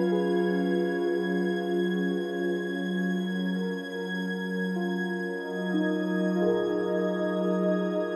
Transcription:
0, 0, Header, 1, 4, 480
1, 0, Start_track
1, 0, Key_signature, 6, "major"
1, 0, Tempo, 500000
1, 7824, End_track
2, 0, Start_track
2, 0, Title_t, "Violin section"
2, 0, Program_c, 0, 48
2, 0, Note_on_c, 0, 92, 73
2, 7824, Note_off_c, 0, 92, 0
2, 7824, End_track
3, 0, Start_track
3, 0, Title_t, "Synth keys"
3, 0, Program_c, 1, 88
3, 0, Control_c, 1, 64, 127
3, 113, Note_on_c, 1, 68, 65
3, 1385, Note_off_c, 1, 68, 0
3, 2486, Control_c, 1, 64, 0
3, 2628, Control_c, 1, 64, 127
3, 4568, Note_on_c, 1, 65, 69
3, 5506, Note_on_c, 1, 63, 71
3, 5846, Note_off_c, 1, 65, 0
3, 6106, Note_on_c, 1, 65, 74
3, 6158, Note_on_c, 1, 68, 56
3, 6207, Note_on_c, 1, 70, 54
3, 6787, Note_off_c, 1, 63, 0
3, 7394, Note_off_c, 1, 65, 0
3, 7420, Note_off_c, 1, 68, 0
3, 7445, Note_off_c, 1, 70, 0
3, 7824, End_track
4, 0, Start_track
4, 0, Title_t, "Analog synth pad"
4, 0, Program_c, 2, 89
4, 0, Note_on_c, 2, 54, 80
4, 0, Note_on_c, 2, 61, 76
4, 0, Note_on_c, 2, 65, 85
4, 0, Note_on_c, 2, 71, 69
4, 2469, Note_off_c, 2, 54, 0
4, 2475, Note_off_c, 2, 71, 0
4, 2477, Note_off_c, 2, 65, 0
4, 2480, Note_on_c, 2, 54, 89
4, 2974, Note_on_c, 2, 70, 75
4, 5102, Note_on_c, 2, 75, 98
4, 5312, Note_off_c, 2, 61, 0
4, 7824, Note_off_c, 2, 54, 0
4, 7824, Note_off_c, 2, 70, 0
4, 7824, Note_off_c, 2, 75, 0
4, 7824, End_track
0, 0, End_of_file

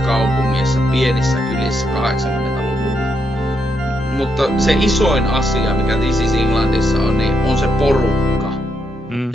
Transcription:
0, 0, Header, 1, 2, 480
1, 0, Start_track
1, 0, Key_signature, 0, "major"
1, 0, Tempo, 587659
1, 596, Tempo, 647948
1, 1060, Time_signature, 4, 2, 24, 8
1, 1556, Tempo, 726392
1, 2036, Tempo, 801068
1, 2516, Tempo, 896861
1, 2996, Tempo, 934579
1, 5423, End_track
2, 0, Start_track
2, 0, Title_t, "Pipe organ"
2, 0, Program_c, 0, 19
2, 0, Note_on_c, 0, 36, 112
2, 0, Note_on_c, 0, 48, 124
2, 0, Note_on_c, 0, 70, 77
2, 103, Note_off_c, 0, 70, 0
2, 118, Note_on_c, 0, 55, 91
2, 119, Note_on_c, 0, 82, 100
2, 222, Note_off_c, 0, 55, 0
2, 223, Note_off_c, 0, 82, 0
2, 232, Note_on_c, 0, 76, 93
2, 235, Note_on_c, 0, 60, 90
2, 339, Note_off_c, 0, 76, 0
2, 341, Note_off_c, 0, 60, 0
2, 356, Note_on_c, 0, 72, 96
2, 462, Note_off_c, 0, 72, 0
2, 475, Note_on_c, 0, 70, 83
2, 476, Note_on_c, 0, 60, 86
2, 584, Note_off_c, 0, 60, 0
2, 584, Note_off_c, 0, 70, 0
2, 600, Note_on_c, 0, 72, 112
2, 699, Note_off_c, 0, 72, 0
2, 708, Note_on_c, 0, 76, 92
2, 811, Note_off_c, 0, 76, 0
2, 822, Note_on_c, 0, 72, 82
2, 927, Note_off_c, 0, 72, 0
2, 944, Note_on_c, 0, 70, 91
2, 1033, Note_off_c, 0, 36, 0
2, 1033, Note_off_c, 0, 48, 0
2, 1044, Note_off_c, 0, 70, 0
2, 1067, Note_on_c, 0, 36, 110
2, 1067, Note_on_c, 0, 48, 111
2, 1068, Note_on_c, 0, 81, 127
2, 1172, Note_off_c, 0, 81, 0
2, 1186, Note_on_c, 0, 60, 90
2, 1187, Note_on_c, 0, 77, 96
2, 1294, Note_off_c, 0, 60, 0
2, 1294, Note_off_c, 0, 77, 0
2, 1307, Note_on_c, 0, 72, 93
2, 1418, Note_off_c, 0, 72, 0
2, 1435, Note_on_c, 0, 60, 76
2, 1435, Note_on_c, 0, 69, 83
2, 1546, Note_off_c, 0, 60, 0
2, 1546, Note_off_c, 0, 69, 0
2, 1560, Note_on_c, 0, 72, 89
2, 1662, Note_off_c, 0, 72, 0
2, 1673, Note_on_c, 0, 77, 84
2, 1778, Note_off_c, 0, 77, 0
2, 1791, Note_on_c, 0, 72, 84
2, 1899, Note_off_c, 0, 72, 0
2, 1915, Note_on_c, 0, 69, 78
2, 2025, Note_off_c, 0, 69, 0
2, 2041, Note_on_c, 0, 57, 78
2, 2041, Note_on_c, 0, 81, 84
2, 2142, Note_off_c, 0, 57, 0
2, 2142, Note_off_c, 0, 81, 0
2, 2153, Note_on_c, 0, 60, 75
2, 2153, Note_on_c, 0, 77, 88
2, 2258, Note_off_c, 0, 60, 0
2, 2258, Note_off_c, 0, 77, 0
2, 2274, Note_on_c, 0, 72, 75
2, 2381, Note_off_c, 0, 72, 0
2, 2396, Note_on_c, 0, 60, 63
2, 2398, Note_on_c, 0, 69, 73
2, 2506, Note_off_c, 0, 60, 0
2, 2506, Note_off_c, 0, 69, 0
2, 2523, Note_on_c, 0, 72, 90
2, 2623, Note_off_c, 0, 72, 0
2, 2639, Note_on_c, 0, 77, 76
2, 2742, Note_off_c, 0, 77, 0
2, 2753, Note_on_c, 0, 72, 79
2, 2861, Note_off_c, 0, 72, 0
2, 2877, Note_on_c, 0, 69, 74
2, 2977, Note_off_c, 0, 36, 0
2, 2977, Note_off_c, 0, 48, 0
2, 2980, Note_off_c, 0, 69, 0
2, 3000, Note_on_c, 0, 43, 70
2, 3001, Note_on_c, 0, 24, 80
2, 3001, Note_on_c, 0, 36, 82
2, 3001, Note_on_c, 0, 55, 70
2, 3002, Note_on_c, 0, 52, 67
2, 3002, Note_on_c, 0, 60, 70
2, 3002, Note_on_c, 0, 64, 66
2, 4999, Note_off_c, 0, 43, 0
2, 5000, Note_off_c, 0, 24, 0
2, 5000, Note_off_c, 0, 36, 0
2, 5000, Note_off_c, 0, 55, 0
2, 5000, Note_off_c, 0, 64, 0
2, 5001, Note_off_c, 0, 52, 0
2, 5001, Note_off_c, 0, 60, 0
2, 5423, End_track
0, 0, End_of_file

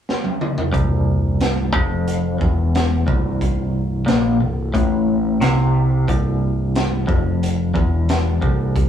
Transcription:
0, 0, Header, 1, 4, 480
1, 0, Start_track
1, 0, Tempo, 668151
1, 534, Time_signature, 4, 2, 24, 8
1, 6381, End_track
2, 0, Start_track
2, 0, Title_t, "Clean electric guitar"
2, 0, Program_c, 0, 27
2, 521, Note_on_c, 0, 36, 114
2, 1238, Note_off_c, 0, 36, 0
2, 1238, Note_on_c, 0, 41, 93
2, 1716, Note_off_c, 0, 41, 0
2, 1716, Note_on_c, 0, 40, 92
2, 2197, Note_off_c, 0, 40, 0
2, 2203, Note_on_c, 0, 36, 92
2, 2915, Note_off_c, 0, 36, 0
2, 2917, Note_on_c, 0, 46, 90
2, 3158, Note_off_c, 0, 46, 0
2, 3164, Note_on_c, 0, 36, 72
2, 3360, Note_off_c, 0, 36, 0
2, 3403, Note_on_c, 0, 45, 93
2, 3881, Note_off_c, 0, 45, 0
2, 3889, Note_on_c, 0, 48, 100
2, 4364, Note_off_c, 0, 48, 0
2, 4370, Note_on_c, 0, 36, 115
2, 5078, Note_off_c, 0, 36, 0
2, 5081, Note_on_c, 0, 41, 94
2, 5558, Note_off_c, 0, 41, 0
2, 5561, Note_on_c, 0, 40, 97
2, 6042, Note_off_c, 0, 40, 0
2, 6045, Note_on_c, 0, 36, 89
2, 6381, Note_off_c, 0, 36, 0
2, 6381, End_track
3, 0, Start_track
3, 0, Title_t, "Picked electric bass"
3, 0, Program_c, 1, 34
3, 535, Note_on_c, 1, 24, 88
3, 1225, Note_off_c, 1, 24, 0
3, 1253, Note_on_c, 1, 29, 86
3, 1704, Note_off_c, 1, 29, 0
3, 1731, Note_on_c, 1, 28, 90
3, 2183, Note_off_c, 1, 28, 0
3, 2214, Note_on_c, 1, 24, 84
3, 2905, Note_off_c, 1, 24, 0
3, 2936, Note_on_c, 1, 34, 103
3, 3157, Note_off_c, 1, 34, 0
3, 3174, Note_on_c, 1, 24, 74
3, 3396, Note_off_c, 1, 24, 0
3, 3410, Note_on_c, 1, 33, 89
3, 3863, Note_off_c, 1, 33, 0
3, 3890, Note_on_c, 1, 36, 108
3, 4343, Note_off_c, 1, 36, 0
3, 4374, Note_on_c, 1, 24, 86
3, 5066, Note_off_c, 1, 24, 0
3, 5091, Note_on_c, 1, 29, 89
3, 5545, Note_off_c, 1, 29, 0
3, 5572, Note_on_c, 1, 28, 91
3, 6026, Note_off_c, 1, 28, 0
3, 6053, Note_on_c, 1, 24, 74
3, 6381, Note_off_c, 1, 24, 0
3, 6381, End_track
4, 0, Start_track
4, 0, Title_t, "Drums"
4, 64, Note_on_c, 9, 38, 64
4, 136, Note_off_c, 9, 38, 0
4, 174, Note_on_c, 9, 48, 70
4, 246, Note_off_c, 9, 48, 0
4, 295, Note_on_c, 9, 47, 96
4, 367, Note_off_c, 9, 47, 0
4, 415, Note_on_c, 9, 43, 104
4, 487, Note_off_c, 9, 43, 0
4, 530, Note_on_c, 9, 36, 103
4, 531, Note_on_c, 9, 42, 62
4, 602, Note_off_c, 9, 36, 0
4, 603, Note_off_c, 9, 42, 0
4, 1009, Note_on_c, 9, 42, 70
4, 1015, Note_on_c, 9, 38, 109
4, 1081, Note_off_c, 9, 42, 0
4, 1087, Note_off_c, 9, 38, 0
4, 1250, Note_on_c, 9, 36, 107
4, 1322, Note_off_c, 9, 36, 0
4, 1491, Note_on_c, 9, 42, 68
4, 1563, Note_off_c, 9, 42, 0
4, 1731, Note_on_c, 9, 36, 95
4, 1803, Note_off_c, 9, 36, 0
4, 1974, Note_on_c, 9, 42, 72
4, 1981, Note_on_c, 9, 38, 114
4, 2046, Note_off_c, 9, 42, 0
4, 2053, Note_off_c, 9, 38, 0
4, 2212, Note_on_c, 9, 36, 108
4, 2284, Note_off_c, 9, 36, 0
4, 2452, Note_on_c, 9, 36, 90
4, 2455, Note_on_c, 9, 42, 70
4, 2523, Note_off_c, 9, 36, 0
4, 2526, Note_off_c, 9, 42, 0
4, 2929, Note_on_c, 9, 42, 63
4, 2936, Note_on_c, 9, 38, 101
4, 3001, Note_off_c, 9, 42, 0
4, 3008, Note_off_c, 9, 38, 0
4, 3410, Note_on_c, 9, 36, 101
4, 3412, Note_on_c, 9, 42, 68
4, 3482, Note_off_c, 9, 36, 0
4, 3484, Note_off_c, 9, 42, 0
4, 3890, Note_on_c, 9, 42, 72
4, 3897, Note_on_c, 9, 38, 108
4, 3962, Note_off_c, 9, 42, 0
4, 3969, Note_off_c, 9, 38, 0
4, 4369, Note_on_c, 9, 36, 95
4, 4373, Note_on_c, 9, 42, 63
4, 4441, Note_off_c, 9, 36, 0
4, 4445, Note_off_c, 9, 42, 0
4, 4852, Note_on_c, 9, 42, 64
4, 4858, Note_on_c, 9, 38, 115
4, 4924, Note_off_c, 9, 42, 0
4, 4930, Note_off_c, 9, 38, 0
4, 5091, Note_on_c, 9, 36, 111
4, 5163, Note_off_c, 9, 36, 0
4, 5338, Note_on_c, 9, 42, 73
4, 5410, Note_off_c, 9, 42, 0
4, 5572, Note_on_c, 9, 36, 101
4, 5644, Note_off_c, 9, 36, 0
4, 5811, Note_on_c, 9, 42, 83
4, 5818, Note_on_c, 9, 38, 115
4, 5883, Note_off_c, 9, 42, 0
4, 5890, Note_off_c, 9, 38, 0
4, 6050, Note_on_c, 9, 36, 94
4, 6122, Note_off_c, 9, 36, 0
4, 6290, Note_on_c, 9, 36, 106
4, 6292, Note_on_c, 9, 42, 65
4, 6362, Note_off_c, 9, 36, 0
4, 6364, Note_off_c, 9, 42, 0
4, 6381, End_track
0, 0, End_of_file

